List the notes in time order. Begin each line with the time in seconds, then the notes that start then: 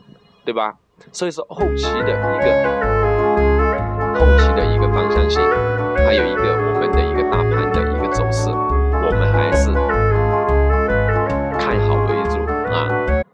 1.58 C#2 G#4
1.83 F3 G#3 C#4 F4 A4
1.99 G#1 B4
2.22 F3 G#3 C#4 F4 B4
2.39 C#2 C#5
2.64 F3 G#3 C#4 F4 B4
2.82 G#1 A4
3.01 F3 G#3 C#4 F4 G#4
3.18 F3 G#3 C#4 F4
3.36 C#2 G#4
3.59 F3 G#3 C#4 F4 A4
3.73 C#5
3.78 G#1
3.98 F3 G#3 C#4 A4
4.03 F4
4.14 B4
4.20 C#2
4.38 F3 G#3 C#4 A4
4.43 F4
4.58 G#1 G#4
4.77 F3 G#3 C#4 F4
4.91 G#4
4.96 F3 G#3 C#4 F4
5.09 G#4
5.15 D2
5.35 F#3 A3 D4 F#4 A4
5.51 B4
5.55 A1
5.77 F#3 A3 D4 F#4 B4
5.96 D2 C#5
6.18 F#3 A3 D4 F#4 B4
6.36 A1 A4
6.58 F#3 A3 D4 F#4 G#4
6.74 F#3 A3 D4 F#4
6.92 D2 G#4
7.14 F#3 A3 D4 F#4
7.32 A1 G#4
7.51 A4 B4
7.57 F#3 A3 D4 F#4
7.71 D2 A4
7.77 A4 B4
7.92 B4
7.98 F#3 A3 D4 F#4
8.12 A1 C#5
8.37 F#3 A3 D4 F#4
8.53 F#3 A3 D4 F#4
8.68 C#2 G#4
8.92 F3 G#3 C#4 F4 A4
9.11 G#1 B4
9.33 F3 G#3 C#4 F4 B4
9.51 C#2 C#5
9.74 F3 G#3 C#4 F4 B4
9.89 A4
9.94 G#1
10.11 F3 G#3 G#4
10.15 C#4 F4
10.31 F3 G#3 C#4 F4
10.45 C#2 G#4
10.70 F3 G#3 C#4 F4 A4
10.88 G#1 B4
11.08 A4
11.13 F3 G#3 C#4 F4
11.27 C#2 C#5
11.51 F3 G#3 C#4 A4
11.56 F4
11.68 G#1 G#4
11.92 F3 G#3 C#4 F4
12.07 F3 G#3 C#4 F4 G#4
12.23 D2 G#4
12.47 F#3 A3 D4 F#4 A4
12.64 A1 B4
12.88 F#3 A3 D4 F#4 B4
13.07 D2 C#5